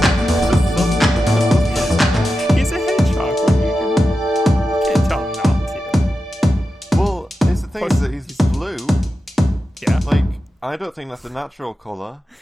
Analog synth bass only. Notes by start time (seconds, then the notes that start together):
Already playing: A1
0.28 E2
0.42 A1
1.16 A1
1.27 A2
1.76 E1
1.90 E2
2.15 A2